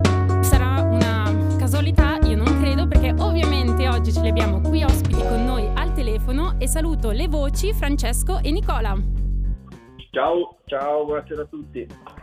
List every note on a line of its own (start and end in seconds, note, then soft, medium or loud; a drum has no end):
0.00 0.49 F#2 loud
0.05 0.20 F#4 medium
0.05 snare medium
0.05 closed hi-hat medium
0.29 0.60 F#4 medium
0.29 closed hi-hat medium
0.53 1.94 F#2 medium
0.53 kick medium
0.53 closed hi-hat medium
0.77 1.08 E4 medium
0.77 closed hi-hat medium
1.01 snare medium
1.01 closed hi-hat medium
1.26 1.57 D#4 medium
1.26 snare soft
1.26 closed hi-hat medium
1.50 closed hi-hat medium
1.74 snare soft
1.74 closed hi-hat medium
1.98 2.09 D#2 medium
1.98 2.29 D#4 medium
1.98 kick medium
1.98 closed hi-hat medium
2.22 2.91 D#2 medium
2.22 kick medium
2.22 closed hi-hat medium
2.47 2.77 C#4 medium
2.47 cross-stick medium
2.47 closed hi-hat medium
2.71 closed hi-hat soft
2.95 4.85 D#2 medium
2.95 3.10 D#4 medium
2.95 kick medium
2.95 closed hi-hat medium
3.19 3.34 E4 medium
3.19 closed hi-hat soft
3.43 3.59 F#4 medium
3.43 cross-stick medium
3.43 closed hi-hat medium
3.67 3.99 F#4 medium
3.67 closed hi-hat soft
3.92 closed hi-hat medium
4.16 4.47 E4 medium
4.16 closed hi-hat soft
4.40 cross-stick medium
4.40 closed hi-hat medium
4.64 4.96 D#4 medium
4.64 closed hi-hat soft
4.88 5.11 F#2 medium
4.88 kick medium
4.88 snare soft
5.05 mid tom soft
5.13 9.53 F#1 medium
5.13 9.82 F#4 soft
5.13 kick soft
5.13 ride medium
5.17 9.86 A#4 medium
5.21 9.90 C#5 soft
5.21 9.94 F#5 soft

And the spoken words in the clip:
Sarà una casualità? Io non credo perché ovviamente oggi ce li abbiamo qui ospiti con noi al telefono e saluto le voci Francesco e Nicola. Ciao, ciao, buonasera a tutti.